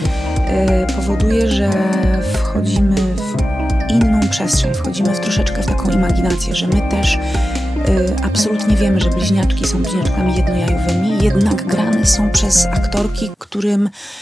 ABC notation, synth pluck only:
X:1
M:4/4
L:1/8
Q:1/4=144
K:Cm
V:1 name="Synth pluck"
C E d g C D c C | A, C c e A, C A A, | C E d g C D c C | F, A, f a F, A, F F, |
C E d g C D c C | A, C c e A, C A A, | C E d g C D c C | F, A, f a F, A, F F, |]